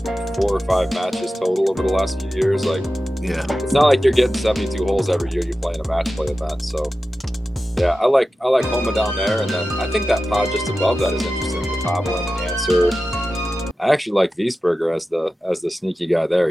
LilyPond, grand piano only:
\new Staff \with { instrumentName = "Grand piano" } { \time 4/4 \key c \phrygian \tempo 4 = 140 <bes bes' des'' f''>4. <bes bes' des'' f''>4 <bes bes' des'' f''>4. | <c g ees' c''>4. r16 <c g ees' c''>8. <c g ees' c''>4. | <c g ees' c''>4. <c g ees' c''>4 <c g ees' c''>4. | r1 |
r1 | <c g ees' c''>4. r16 <c g ees' c''>8. <c g ees' c''>4. | <c g ees' c''>4. <c g ees' c''>4 <c g ees' c''>4. | <bes bes' des'' f''>4. r16 <bes bes' des'' f''>8. <bes bes' des'' f''>4. | }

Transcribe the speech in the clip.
four or five matches total over the last few years? Like, yeah, it's not like you're getting 72 holes every year. you play in a match play event, so yeah, I like I like Homa down there, and then I think that pod just above that is interesting with Hovland, Ancer. I actually like Wiesberger as the as the sneaky guy there.